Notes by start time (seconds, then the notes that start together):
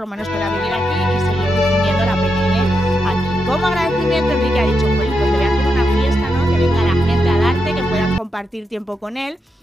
0.18 F#1 F#2 E4 B4 A5
0.61 F#4
1.44 A4 D5
1.86 C#5
2.65 F#4 B4
3.08 A4
3.88 D2 B4
4.70 A4
5.07 C#2 F4 G#4 B5
5.90 A4
6.30 F1 F2 B4 B5
6.71 G#4
7.51 F#1 F#2 F#4 A4 A5